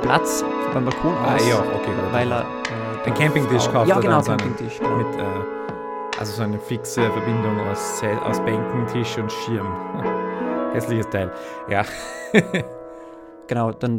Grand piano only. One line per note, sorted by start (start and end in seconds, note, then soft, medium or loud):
0.02 1.25 A3 loud
0.02 1.26 C#4 loud
0.02 1.26 D#4 loud
0.06 1.27 B4 loud
1.32 2.96 A3 medium
1.32 2.97 C#4 medium
1.32 2.98 D#4 medium
1.36 2.98 B4 medium
3.06 4.70 A3 medium
3.06 4.71 C#4 medium
3.06 4.72 G#4 medium
3.10 4.72 B4 loud
4.80 6.44 A3 medium
4.80 6.45 C#4 medium
4.80 6.45 G#4 medium
4.84 6.46 B4 loud
6.97 8.21 F#2 loud
6.97 8.21 A3 loud
6.97 8.22 E4 loud
6.97 8.22 G#4 medium
7.02 8.23 B4 loud
8.28 9.92 F#2 medium
8.28 9.92 A3 medium
8.28 9.93 E4 medium
8.28 9.94 G#4 medium
8.32 9.94 B4 medium
9.61 10.43 B5 medium
10.02 10.43 F#2 medium
10.02 10.44 A3 medium
10.02 10.44 E4 medium
10.02 10.45 G#4 medium
10.06 10.46 B4 medium
10.39 13.48 B3 medium
10.44 13.54 D#4 medium
10.50 13.60 E4 medium
10.56 13.66 C#5 medium